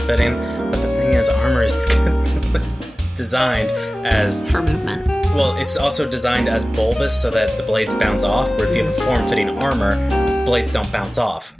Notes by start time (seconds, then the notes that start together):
Already playing: C#2 A#4
0.17 D#2 F#3 A3 C4 D4 E4, kick, ride
0.57 G3 A#3 C#4 D#4 F4 A#4
0.73 A#1 C#5, kick, hi-hat pedal, ride
1.12 kick, ride
1.30 C#2, kick, ride
1.69 A#4, snare
1.86 C2 G3 A#3 C#4 D#4 G4, kick, hi-hat pedal, ride
2.26 snare, ride
2.42 A#1, kick, ride
2.61 snare
2.80 muted upright bass stroke, snare
2.99 F2, kick, hi-hat pedal, ride
3.37 D#5, muted upright bass stroke, ride
3.54 A#2 C#5, kick, ride
3.77 A#4
3.94 G4
4.11 G2 G3 A#3 C#4 D#4 F4, kick, snare, hi-hat pedal, ride
4.49 F4, muted upright bass stroke, kick, ride
4.67 G#2, kick, ride
4.72 F#4
5.06 G4, kick
5.23 F2 G#4, kick, hi-hat pedal, ride
5.65 C5
5.79 D#2, kick, ride
6.35 C#2 G#3 A#3 C4 D#4 F#4, kick, hi-hat pedal, ride
6.74 snare, ride
6.91 C2, kick, ride
6.96 D#5
7.30 C#5, muted upright bass stroke, snare
7.47 A#1 C5, kick, hi-hat pedal, ride
7.85 G#3 A#3 C4 D#4 F#4 A#4, muted upright bass stroke, ride
8.03 F#1 C5, kick, ride
8.59 G#1, kick, hi-hat pedal, ride
8.98 G#4, snare, ride
9.15 D#2 G3 A#3 C#4 D#4 F4 G4, kick, ride
9.55 A#3
9.71 C2 C#4, kick, hi-hat pedal, ride
9.90 snare
10.09 G3 A#3 C#4 D#4 F4 G4, snare
10.27 C#2, kick, ride
10.66 snare
10.83 A#1, kick, hi-hat pedal, ride
11.03 snare